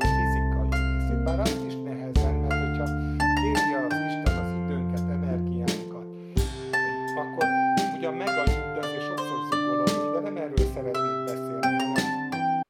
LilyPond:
<<
  \new Staff \with { instrumentName = "Mandolin" } { \time 3/4 \key f \mixolydian \tempo 4 = 86 a''4 f''4. r8 | r8 f''4 a''16 bes''16 a''8 g''8 | f''4. r4. | r8 a''4 g''4~ g''16 f''16~ |
f''8 d''8 c''8 d''4 r8 | r8 e''4 g''16 bes''16 a''8 g''8 | }
  \new Staff \with { instrumentName = "Nylon-string guitar" } { \time 3/4 \key f \mixolydian << { a'4. bes16 c'16 a'4 | a'4. d'4. | a'4. f'8 a'4 | g'4. c'8 g'4 |
a'4. d'8 a'4 | g'4. c'4. | } \\ { c2. | d2 d8 ees8 | f2. | c2. |
d2. | c2 d8 e8 | } >> }
  \new Staff \with { instrumentName = "Upright bass" } { \clef bass \time 3/4 \key f \mixolydian c,2 r4 | d,2 r4 | f,2 r4 | r2. |
r2. | r2. | }
  \new DrumStaff \with { instrumentName = "Drums" } \drummode { \time 3/4 <hh bd>4 hh4 <hh sn>4 | <hh bd>4 hh4 <hh sn>4 | <hh bd>4 hh4 <hh sn>4 | <cymc bd>4 hh4 <hh sn>4 |
<hh bd>4 hh4 <hh sn>4 | <hh bd>4 hh4 <hh sn>4 | }
>>